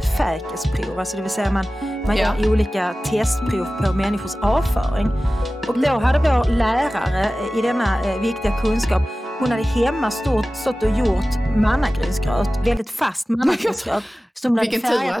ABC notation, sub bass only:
X:1
M:4/4
L:1/8
Q:"Swing 16ths" 1/4=75
K:F#m
V:1 name="Sub bass" clef=bass
F,,, z4 E,,, C,, z | z3 F,,,2 F,,, z C,, | F,,, z4 E,,, C,, z | z3 F,,,2 F,,,3 |]